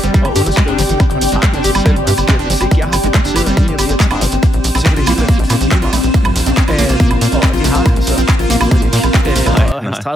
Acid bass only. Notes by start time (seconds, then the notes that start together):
0.04 G3
0.14 G3
0.36 G4
0.57 G#3
0.68 D4
0.78 F3
1.00 G3
1.32 G#3
1.43 G#3
1.53 D4
1.64 G4
1.75 G3
1.86 G3
2.07 G4
2.29 G#3
2.39 D4
2.50 F3
2.71 G3
3.04 G#3
3.14 G#3
3.25 D4
3.36 G4
3.46 G3
3.57 G3
3.79 G4
4.00 G#3
4.11 D4
4.21 F3
4.43 A#3
4.75 C4
4.86 C4
4.96 F4
5.07 A#3
5.18 A#3
5.28 A#3
5.50 A#3
5.71 C4
5.82 F4
5.93 A3
6.14 A#3
6.46 C4
6.57 C4
6.68 F4
6.78 A#3
6.89 A#3
7.00 A#3
7.21 A#3
7.43 C4
7.53 F4
7.64 A3
7.86 A#3
8.18 C4
8.29 C4
8.39 F4
8.50 A#3
8.61 A#3
8.71 A#3
8.93 A#3
9.14 C4
9.25 F4
9.36 A3
9.57 A#3